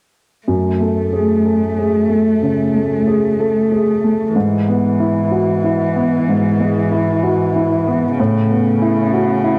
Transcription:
0.47 grand piano F#2, cello A3
0.81 grand piano A3
1.13 grand piano G#4
1.46 grand piano A4
1.78 grand piano G#4
2.10 grand piano A3
2.43 grand piano C#3
2.75 grand piano A3
3.07 grand piano G#4
3.40 grand piano A4
3.72 grand piano G#4
4.04 grand piano A3
4.36 grand piano G#2, cello E3
4.69 grand piano B3
5.00 grand piano E4
5.31 grand piano F#4
5.64 grand piano E4
5.96 grand piano B3
6.29 grand piano G#2
6.60 grand piano G#3
6.91 grand piano E4
7.23 grand piano F#4
7.56 grand piano E4
7.87 grand piano B3
8.18 grand piano A2, cello C#3
8.51 grand piano B3
8.82 grand piano E4
9.13 grand piano F#4
9.44 grand piano E4

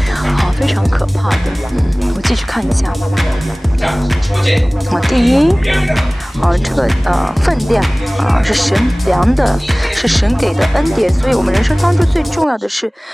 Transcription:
Already playing: wobble bass G1
0.06 closed hi-hat
0.16 wobble bass G1, open hi-hat
0.30 closed hi-hat
0.39 kick, clap, closed hi-hat
0.53 wobble bass G2, closed hi-hat
0.62 open hi-hat
0.76 closed hi-hat
0.85 wobble bass G1, kick, closed hi-hat
0.99 wobble bass G2, closed hi-hat
1.09 open hi-hat
1.32 wobble bass A#1, kick, clap, closed hi-hat
1.46 closed hi-hat
1.55 open hi-hat
1.69 wobble bass G1, closed hi-hat
1.78 kick, closed hi-hat
1.92 wobble bass G1, closed hi-hat
2.02 open hi-hat
2.16 closed hi-hat
2.25 kick, clap, closed hi-hat
2.39 closed hi-hat
2.48 open hi-hat
2.62 wobble bass G#1, closed hi-hat
2.71 kick, closed hi-hat
2.85 wobble bass G2, closed hi-hat
2.95 open hi-hat
3.18 wobble bass G#1, kick, clap, closed hi-hat
3.32 closed hi-hat
3.41 open hi-hat
3.55 closed hi-hat
3.64 wobble bass G1, kick, closed hi-hat
3.78 closed hi-hat
3.88 wobble bass G1, open hi-hat
4.02 closed hi-hat
4.11 kick, clap, closed hi-hat
4.25 wobble bass G2, closed hi-hat
4.34 open hi-hat
4.48 closed hi-hat
4.57 wobble bass G1, kick, closed hi-hat
4.71 wobble bass G2, closed hi-hat
4.80 open hi-hat
5.04 wobble bass A#1, kick, clap, closed hi-hat
5.18 closed hi-hat
5.27 open hi-hat
5.41 wobble bass G1, closed hi-hat
5.50 kick, closed hi-hat
5.64 wobble bass G1, closed hi-hat
5.74 open hi-hat
5.88 wobble bass G1, closed hi-hat
5.97 kick, clap, closed hi-hat
6.11 closed hi-hat
6.20 open hi-hat
6.34 wobble bass F1, closed hi-hat
6.43 kick, closed hi-hat
6.57 closed hi-hat
6.67 open hi-hat
6.81 wobble bass G#1
6.90 kick, clap, closed hi-hat
7.04 closed hi-hat
7.13 open hi-hat
7.27 closed hi-hat
7.37 wobble bass G1, kick, closed hi-hat, shaker
7.51 closed hi-hat, shaker
7.60 wobble bass G1, open hi-hat, shaker
7.74 closed hi-hat, shaker
7.83 kick, clap, closed hi-hat, shaker
7.97 wobble bass G2, closed hi-hat, shaker
8.06 open hi-hat, shaker
8.20 closed hi-hat, shaker
8.30 wobble bass G1, kick, closed hi-hat, shaker
8.43 wobble bass G2, closed hi-hat
8.53 open hi-hat, shaker
8.68 shaker
8.76 wobble bass A#1, kick, clap, closed hi-hat, shaker
8.90 closed hi-hat
8.99 open hi-hat, shaker
9.13 wobble bass G1, closed hi-hat, shaker
9.23 kick, closed hi-hat, shaker
9.37 wobble bass G1, closed hi-hat, shaker
9.46 open hi-hat, shaker
9.60 closed hi-hat, shaker
9.69 kick, clap, closed hi-hat, shaker
9.83 closed hi-hat, shaker
9.92 open hi-hat, shaker
10.06 wobble bass G#1, closed hi-hat, shaker
10.16 kick, closed hi-hat, shaker
10.30 wobble bass G2, closed hi-hat
10.39 open hi-hat, shaker
10.54 shaker
10.62 wobble bass G#1, kick, clap, closed hi-hat, shaker
10.76 closed hi-hat
10.85 open hi-hat, shaker
10.99 closed hi-hat, shaker
11.09 wobble bass G1, kick, closed hi-hat, shaker
11.23 closed hi-hat, shaker
11.32 wobble bass G1, open hi-hat, shaker
11.46 closed hi-hat, shaker
11.55 kick, clap, closed hi-hat, shaker
11.69 wobble bass G2, closed hi-hat, shaker
11.78 open hi-hat, shaker
11.92 closed hi-hat, shaker
12.02 wobble bass G1, kick, closed hi-hat, shaker
12.16 wobble bass G2, closed hi-hat
12.25 open hi-hat, shaker
12.40 shaker

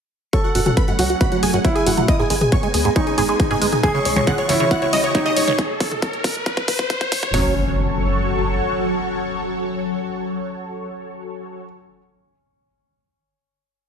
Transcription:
0.33 analog synth pad F#3 A3 C#4, acid bass F#3, grand piano A4, synth pluck C#5, supersaw synth C#6, kick, closed hi-hat, riser
0.44 synth pluck F#4, supersaw synth F#5
0.55 analog synth bass F#1, acid bass F#2, synth pluck F#4, supersaw synth F#5, open hi-hat
0.66 acid bass F#3, synth pluck F#4, supersaw synth F#5, closed hi-hat, mid tom
0.77 synth pluck B4, supersaw synth B5, kick, closed hi-hat
0.88 acid bass F#2, synth pluck F#4, supersaw synth F#5, closed hi-hat
0.99 analog synth bass C#2, acid bass F#3, grand piano F#4, synth pluck F#4, supersaw synth F#5, open hi-hat
1.10 synth pluck F#4, supersaw synth F#5, closed hi-hat
1.21 acid bass F#2, synth pluck B4, supersaw synth B5, kick, closed hi-hat
1.32 acid bass F#3, synth pluck F#4, supersaw synth F#5, closed hi-hat
1.43 analog synth bass F#1, synth pluck G#4, supersaw synth G#5, open hi-hat
1.54 acid bass F#2, synth pluck F#4, supersaw synth F#5, closed hi-hat
1.65 acid bass F#3, grand piano E4, synth pluck F#4, supersaw synth F#5, kick, closed hi-hat
1.75 synth pluck G#4, supersaw synth G#5, closed hi-hat
1.86 analog synth bass F#1, acid bass F#2, synth pluck F#4, supersaw synth F#5, open hi-hat
1.97 acid bass F#3, synth pluck F#4, supersaw synth F#5, closed hi-hat, mid tom
2.08 analog synth pad G#3 B3 D#5, synth pluck D#5, supersaw synth D#6, kick, closed hi-hat
2.19 acid bass G#2, synth pluck G#4, supersaw synth G#5
2.30 analog synth bass G#1, acid bass G#3, synth pluck G#4, supersaw synth G#5, open hi-hat
2.41 synth pluck G#4, supersaw synth G#5, closed hi-hat, mid tom
2.52 acid bass G#2, synth pluck C#5, supersaw synth C#6, kick, closed hi-hat
2.63 acid bass G#3, synth pluck G#4, supersaw synth G#5, closed hi-hat
2.74 analog synth bass D#2, synth pluck G#4, supersaw synth G#5, open hi-hat
2.85 acid bass G#2, synth pluck G#4, supersaw synth G#5, closed hi-hat
2.96 acid bass G#3, grand piano D#4, synth pluck C#5, supersaw synth C#6, kick, closed hi-hat
3.07 synth pluck G#4, supersaw synth G#5, closed hi-hat
3.18 analog synth bass G#1, acid bass G#2, synth pluck G#4, supersaw synth G#5, open hi-hat
3.29 acid bass G#3, synth pluck G#4, supersaw synth G#5, closed hi-hat
3.40 synth pluck G#4, supersaw synth G#5, kick, closed hi-hat
3.50 acid bass G#2, synth pluck G#4, supersaw synth G#5, closed hi-hat
3.61 analog synth bass G#1, acid bass G#3, synth pluck G#4, supersaw synth G#5, open hi-hat
3.72 synth pluck G#4, supersaw synth G#5, closed hi-hat, mid tom
3.83 acid bass C#2, analog synth pad C#3 E3, grand piano G#4, synth pluck G#5, supersaw synth G#6, kick, closed hi-hat
3.94 acid bass C#3, synth pluck C#5, supersaw synth C#6
4.05 analog synth bass C#2, synth pluck C#5, supersaw synth C#6, open hi-hat
4.16 acid bass C#2, synth pluck C#5, supersaw synth C#6, closed hi-hat, mid tom
4.27 acid bass C#3, synth pluck F#5, supersaw synth F#6, kick, closed hi-hat
4.38 synth pluck C#5, supersaw synth C#6, closed hi-hat
4.49 analog synth bass G#1, acid bass C#2, grand piano E4, synth pluck C#5, supersaw synth C#6, open hi-hat
4.60 acid bass C#3, synth pluck C#5, supersaw synth C#6, closed hi-hat
4.71 synth pluck F#5, supersaw synth F#6, kick, closed hi-hat
4.82 acid bass C#2, synth pluck C#5, supersaw synth C#6, closed hi-hat
4.93 analog synth bass C#2, acid bass C#3, synth pluck D#5, supersaw synth D#6, open hi-hat
5.04 synth pluck C#5, supersaw synth C#6, closed hi-hat
5.15 acid bass C#2, grand piano D#4, synth pluck C#5, supersaw synth C#6, kick, closed hi-hat
5.26 acid bass C#3, synth pluck D#5, supersaw synth D#6, closed hi-hat
5.36 analog synth bass C#2, synth pluck C#5, supersaw synth C#6, open hi-hat
5.47 acid bass C#2, synth pluck C#5, supersaw synth C#6, closed hi-hat, mid tom
5.59 kick, closed hi-hat
5.80 analog synth bass E1, kick, open hi-hat
5.91 closed hi-hat, mid tom
6.02 kick, closed hi-hat
6.13 closed hi-hat
6.24 analog synth bass B1, kick, open hi-hat
6.35 closed hi-hat
6.46 kick, closed hi-hat
6.57 kick, closed hi-hat
6.68 analog synth bass E1, kick, open hi-hat
6.79 kick, closed hi-hat
6.90 kick, closed hi-hat
7.01 kick, closed hi-hat
7.12 analog synth bass B1, kick, open hi-hat
7.23 kick, closed hi-hat, mid tom
7.34 analog synth bass F#1, acid bass F#3, analog synth pad F#3 F#4 A4 C#5, grand piano C#4, synth pluck C#5, supersaw synth C#6, snare, floor tom, open hi-hat, impact

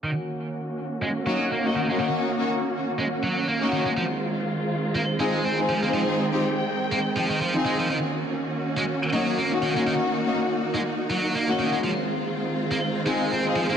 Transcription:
0.04 distorted electric guitar D#3, string section D#3 A#3 C#4 F#4
1.02 distorted electric guitar G#3
1.26 distorted electric guitar F#3, string section A#3 C#4 D#4 F#4
1.51 distorted electric guitar A#3
1.65 string section A#3 C#4 D#4 F#4
1.76 distorted electric guitar D#3
1.89 distorted electric guitar G#3, string section A#3 C#4 D#4 F#4
2.00 distorted electric guitar D#3
2.38 string section A#3 C#4 D#4 F#4
2.99 distorted electric guitar G#3
3.23 distorted electric guitar F#3
3.48 distorted electric guitar A#3
3.61 string section A#3 C#4 D#4 F#4
3.72 distorted electric guitar D#3
3.86 distorted electric guitar G#3
3.97 distorted electric guitar F3, string section G#3 C4 F4
4.95 distorted electric guitar A#3
5.20 distorted electric guitar G#3, string section C4 D#4 F4 G#4
5.44 distorted electric guitar C4
5.58 string section C4 D#4 F4 G#4
5.69 distorted electric guitar F3
5.83 distorted electric guitar A#3, string section C4 D#4 F4 G#4
5.93 distorted electric guitar F3, string section G5
6.32 string section C4 D#4 F4 G4
6.92 distorted electric guitar A#3
7.16 distorted electric guitar F3
7.30 distorted electric guitar D#3
7.41 distorted electric guitar F3
7.55 string section C4 D#4 F4 G#4
7.66 distorted electric guitar G#3
7.79 distorted electric guitar F3
7.90 distorted electric guitar D#3, string section A#3 C#4 F#4
8.78 distorted electric guitar G#3
9.13 distorted electric guitar F#3, string section A#3 C#4 D#4 F#4
9.38 distorted electric guitar A#3
9.52 string section A#3 C#4 D#4 F#4
9.62 distorted electric guitar D#3
9.76 distorted electric guitar G#3, string section A#3 C#4 D#4 F#4
9.87 distorted electric guitar D#3, string section D#4
10.26 string section A#3 C#4 D#4 F#4
10.75 distorted electric guitar G#3
11.10 distorted electric guitar F#3
11.35 distorted electric guitar A#3
11.48 string section A#3 C#4 D#4 F#4
11.59 distorted electric guitar D#3
11.73 distorted electric guitar G#3
11.84 string section D#3 G#3 C4 F4, distorted electric guitar F3
12.71 distorted electric guitar A#3
13.07 distorted electric guitar G#3, string section C4 D#4 F4 G#4
13.31 distorted electric guitar C4
13.45 string section C4 D#4 F4 G#4
13.56 distorted electric guitar F3
13.70 distorted electric guitar A#3, string section C4 D#4 F4 G#4

